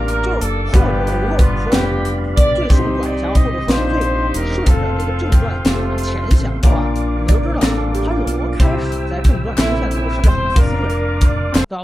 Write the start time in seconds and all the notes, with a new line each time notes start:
Already playing: A1 A#2 A#3 D4 F4 G4 A#4 D5 F5 A5 D6
0.08 A#4, closed hi-hat
0.40 F#1 A4, closed hi-hat
0.73 G1 G2 G3 B3 D4 F4 G4 B4 B5, kick, closed hi-hat
1.07 closed hi-hat
1.39 F4, kick, closed hi-hat
1.71 F1 G3 B3 D4 F4 G4, snare, closed hi-hat
2.05 closed hi-hat
2.36 B1 D5, kick, closed hi-hat
2.69 C2 C3 C4 D4 D#4 G4 C5 C6, kick, closed hi-hat
2.77 D#4
3.02 D5, closed hi-hat
3.35 D#5, kick, closed hi-hat
3.67 A#1 C4 D4 F4 C5, snare, closed hi-hat
3.72 D#4 G4
4.01 closed hi-hat
4.34 E1 A#4, closed hi-hat
4.66 F1 C4 F4 A4 F5, kick, closed hi-hat
4.70 C4
5.00 closed hi-hat
5.32 G4, kick, closed hi-hat
5.65 F1 A3 C4 F4 G4, snare, closed hi-hat
5.74 A4
5.98 closed hi-hat
6.31 A1, kick, closed hi-hat
6.63 A#1 A#2 A#3 C#4 F4 A#4 D5 D6, kick, closed hi-hat
6.70 D4
6.96 closed hi-hat
7.28 D5, kick, closed hi-hat
7.46 C5
7.61 A1 D4 F4 A4 A#4, snare, clap, closed hi-hat
7.78 A4
7.94 G4, closed hi-hat
8.10 F4
8.26 B1, closed hi-hat
8.59 C2 C3 C4 E4 G4 C5 E5 G5 E6, kick, closed hi-hat
8.92 closed hi-hat
9.24 kick, closed hi-hat
9.57 A#1 C4 E4 A4, snare, clap, closed hi-hat
9.91 E4, closed hi-hat
10.23 E1 C5, kick, closed hi-hat
10.54 F1 C4 D4 F4 A#4 D5 F5 D6, kick, closed hi-hat
10.59 D4 F4
10.90 closed hi-hat
11.21 D5, kick, closed hi-hat
11.52 F1 C4 F4 A4 C5 C6, snare, clap, closed hi-hat